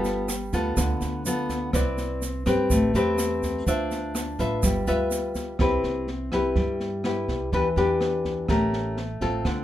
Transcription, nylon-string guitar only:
0.00 0.75 G3 medium
0.00 0.29 B3 medium
0.00 0.29 F4 medium
0.00 0.29 A4 medium
0.53 1.22 B3 medium
0.53 1.22 F4 medium
0.53 1.22 A4 medium
0.78 1.72 D3 medium
1.26 1.70 B3 medium
1.26 1.70 F4 medium
1.26 1.71 A4 medium
1.74 2.45 C4 medium
1.74 2.22 E4 medium
1.74 2.22 B4 medium
1.74 2.22 D5 medium
2.46 2.90 C4 medium
2.46 2.91 G4 medium
2.46 2.91 B4 medium
2.71 3.65 A3 medium
2.95 3.63 C4 medium
2.95 3.63 G4 medium
2.95 3.64 B4 medium
3.67 4.61 D4 medium
3.67 4.36 F4 medium
3.67 4.36 C5 medium
3.67 4.36 E5 medium
4.39 4.84 F4 medium
4.39 4.84 B4 medium
4.39 4.84 E5 medium
4.63 5.57 G3 soft
4.87 5.56 F4 medium
4.87 5.56 B4 medium
4.87 5.56 E5 medium
5.60 6.54 C4 medium
5.60 6.08 E4 medium
5.60 6.08 G4 medium
5.60 6.08 B4 medium
6.33 7.01 E4 medium
6.33 7.01 G4 medium
6.33 7.01 B4 medium
6.56 7.50 G3 soft
7.05 7.51 E4 soft
7.05 7.51 G4 soft
7.05 7.51 B4 soft
7.53 8.47 E3 medium
7.53 7.67 D4 medium
7.53 7.67 G4 medium
7.53 7.67 B4 medium
7.77 8.45 D4 medium
7.77 8.46 G4 medium
7.77 8.46 B4 medium
8.49 9.43 A3 medium
8.49 8.97 C#4 soft
8.49 8.97 G4 soft
8.49 8.98 A#4 medium
9.21 9.64 C4 medium
9.21 9.64 F4 medium
9.21 9.64 A4 medium
9.46 9.64 D3 medium

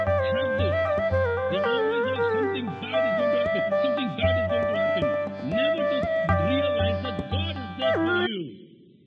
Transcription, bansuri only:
0.06 0.21 D5 medium
0.19 0.61 C5 medium
0.59 0.74 D5 medium
0.73 0.88 E5 loud
0.86 1.00 D5 medium
0.99 1.11 E5 medium
1.11 1.27 C5 medium
1.25 1.39 A#4 medium
1.38 1.53 C5 medium
1.52 1.66 D5 medium
1.65 1.80 A#4 medium
1.78 1.93 A4 medium
1.92 2.05 A#4 medium
2.04 2.16 C5 medium
2.17 2.31 A#4 medium
2.29 2.45 A4 medium
2.43 2.55 G4 medium
2.93 3.20 E5 loud
3.19 3.47 D5 medium
3.45 3.70 E5 medium
3.71 3.95 D5 medium
4.22 4.46 E5 loud
4.49 4.76 D5 medium
4.74 5.00 E5 medium
5.02 5.25 D5 medium
5.51 5.75 E5 medium
5.77 6.04 D5 medium
6.03 6.08 F5 medium
6.07 6.28 E5 loud
6.29 6.34 E5 medium
6.33 7.01 D5 medium
7.83 7.97 E5 loud
7.96 8.10 E4 medium
8.09 8.22 F4 loud
8.21 8.28 G4 loud

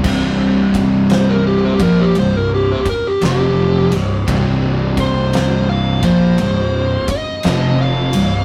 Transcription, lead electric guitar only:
1.12 1.34 C5 loud
1.29 1.43 A#4 medium
1.47 1.80 G4 medium
1.65 1.73 C5 medium
1.82 2.04 A#4 medium
2.01 2.14 G4 medium
2.19 2.37 C5 loud
2.37 2.50 A#4 medium
2.54 2.86 G4 medium
2.72 2.79 C5 loud
2.89 3.11 A#4 medium
3.07 3.20 G4 medium
3.26 3.91 G4 loud
5.00 5.67 C5 medium
5.69 6.03 F5 medium
6.05 7.07 C5 loud
7.11 7.78 D#5 medium
7.81 8.45 F5 medium

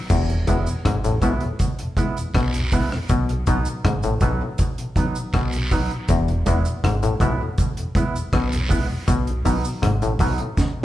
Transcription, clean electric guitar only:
0.47 0.67 G#3 medium
0.47 0.67 B3 loud
0.47 0.68 E4 medium
1.22 1.42 G#3 medium
1.22 1.42 B3 medium
1.22 1.43 E4 loud
1.97 2.16 G#3 medium
1.97 2.17 B3 medium
1.97 2.17 E4 loud
2.72 2.92 G#3 medium
2.72 2.92 B3 medium
2.72 2.91 E4 loud
2.92 muted clean electric guitar stroke soft
3.47 3.66 F#3 medium
3.47 3.67 B3 medium
3.47 3.67 D#4 medium
4.21 4.41 F#3 medium
4.21 4.41 B3 medium
4.21 4.42 D#4 medium
4.96 5.16 F#3 medium
4.96 5.16 B3 medium
4.96 5.17 D#4 medium
5.71 5.91 F#3 loud
5.71 5.91 B3 loud
5.71 5.92 D#4 loud
6.46 6.65 G#3 medium
6.46 6.66 B3 medium
6.46 6.66 E4 medium
7.20 7.40 G#3 medium
7.20 7.40 B3 medium
7.20 7.41 E4 loud
7.95 8.15 G#3 medium
7.95 8.15 B3 medium
7.95 8.16 E4 medium
8.69 8.89 G#3 medium
8.69 8.89 B3 loud
8.69 8.88 E4 loud
8.89 muted clean electric guitar stroke soft
9.45 9.64 F#3 medium
9.45 9.65 B3 medium
9.45 9.65 D#4 medium
10.20 10.39 F#3 medium
10.20 10.40 B3 medium
10.20 10.40 D#4 loud

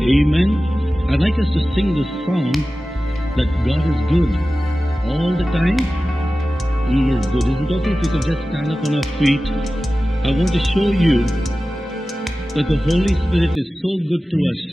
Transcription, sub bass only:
0.11 1.70 D2 medium
2.95 3.31 A1 medium
3.35 4.94 D2 medium
5.38 5.80 A1 medium
5.79 6.56 D2 medium
6.60 8.18 A1 medium
9.43 9.80 E1 medium
9.84 11.43 A1 medium
12.68 13.04 G1 loud
13.08 13.55 D2 medium

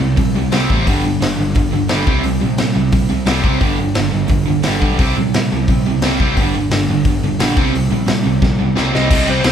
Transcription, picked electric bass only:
0.00 0.15 C2 medium
0.17 0.32 A#1 medium
0.36 0.50 C2 medium
0.53 0.68 C2 medium
0.70 0.85 A1 medium
0.87 1.02 G1 medium
1.05 1.19 G1 medium
1.21 1.36 G1 medium
1.38 1.53 G1 medium
1.56 1.71 G1 medium
1.73 1.88 G1 medium
1.90 2.05 G1 medium
2.07 2.22 C2 medium
2.25 2.40 C2 medium
2.43 2.57 A#1 medium
2.60 2.75 A#2 medium
2.76 2.91 C2 medium
2.93 3.08 A#1 medium
3.10 3.25 C2 medium
3.27 3.42 C2 medium
3.44 3.59 C2 medium
3.61 3.77 G1 medium
3.79 3.94 G1 medium
3.96 4.11 G1 medium
4.14 4.28 G1 medium
4.29 4.45 G1 medium
4.49 4.63 G1 medium
4.67 4.81 G1 medium
4.82 4.99 B1 medium
4.99 5.14 C2 medium
5.17 5.32 A#1 medium
5.34 5.49 A#2 medium
5.52 5.67 C2 medium
5.68 5.83 A#1 medium
5.86 6.00 C2 medium
6.02 6.17 C2 medium
6.20 6.35 C2 medium
6.37 6.52 G1 medium
6.56 6.70 G1 medium
6.72 6.87 G1 medium
6.89 7.04 G1 medium
7.05 7.20 G1 medium
7.22 7.37 G1 medium
7.40 7.55 A#1 medium
7.58 7.72 C2 medium
7.74 7.89 C2 medium
7.91 8.06 A#1 medium
8.08 8.23 A#2 medium
8.26 8.41 C2 medium
8.42 8.57 A#1 medium
8.61 8.75 C2 medium
8.77 8.92 C2 medium
8.96 9.10 C2 medium
9.11 9.27 C2 medium
9.28 9.43 C2 medium
9.44 9.52 C2 medium

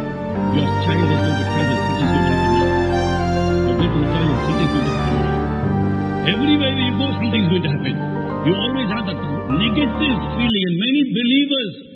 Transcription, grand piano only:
0.00 0.32 F#2 medium
0.00 0.37 F#3 medium
0.00 0.21 A3 medium
0.00 0.09 D4 medium
0.00 0.38 A4 medium
0.00 0.37 D5 medium
0.00 0.37 A5 medium
0.09 0.30 D4 medium
0.21 0.35 A3 medium
0.35 1.98 G2 loud
0.49 0.70 D3 medium
0.62 0.84 A#3 medium
0.75 0.98 D4 medium
0.87 1.11 G4 medium
1.03 1.26 A#4 medium
1.18 1.40 D5 medium
1.33 1.55 G5 medium
1.48 1.69 D5 medium
1.60 1.83 A#4 medium
1.76 1.98 G4 medium
1.88 2.02 D4 medium
2.02 3.73 F2 loud
2.15 2.39 C3 medium
2.29 2.54 C4 medium
2.46 2.70 F4 medium
2.61 2.85 C5 medium
2.77 3.00 F4 medium
2.92 3.15 F5 medium
3.07 3.29 C6 medium
3.22 3.44 F5 medium
3.36 3.58 C5 medium
3.50 3.72 F4 medium
3.64 3.77 C4 medium
3.79 4.34 A#1 loud
3.92 4.15 F2 medium
4.04 4.28 D4 medium
4.23 4.36 F4 medium
4.35 4.95 D2 medium
4.51 4.75 D3 medium
4.70 4.93 D4 medium
4.84 4.99 G4 medium
4.98 5.62 D2 loud
5.15 5.40 A2 medium
5.32 5.58 D4 medium
5.49 5.65 F#4 medium
5.63 7.63 G2 medium
5.82 6.09 D3 medium
5.98 6.26 D4 medium
6.15 6.43 G4 medium
6.34 6.60 A#4 medium
6.49 6.76 D5 medium
6.66 6.93 G5 medium
6.82 7.09 A#5 medium
6.99 7.27 G5 medium
7.17 7.44 D5 medium
7.33 7.60 A#4 medium
7.50 7.66 G4 medium
7.65 9.45 G2 medium
7.80 8.06 D3 medium
7.95 8.22 D4 medium
8.00 8.14 A4 medium
8.00 8.14 A5 medium
8.11 8.37 G4 medium
8.16 8.24 A#4 soft
8.16 8.29 A#5 medium
8.25 8.52 A#4 medium
8.30 8.86 C5 medium
8.30 8.86 C6 medium
8.42 8.67 D5 medium
8.58 8.83 G5 medium
8.74 8.89 A#5 medium
8.89 9.02 D5 medium
8.89 9.13 G5 medium
8.89 9.46 A#5 medium
8.89 9.46 D6 medium
9.04 9.28 D5 medium
9.19 9.43 A#4 medium
9.37 9.51 G4 medium
9.49 10.50 D2 medium
9.49 9.65 D#5 medium
9.49 9.64 D#6 medium
9.65 9.89 A2 medium
9.65 9.80 D5 medium
9.65 9.79 D6 medium
9.79 10.03 C4 medium
9.79 9.94 A#5 medium
9.83 9.95 A#4 medium
9.95 10.18 F#4 medium
9.95 10.09 C5 medium
9.95 10.08 C6 medium
10.10 10.33 A4 medium
10.10 10.37 F#5 medium
10.10 10.50 A5 medium
10.26 10.48 C5 medium
10.39 10.50 F#5 medium

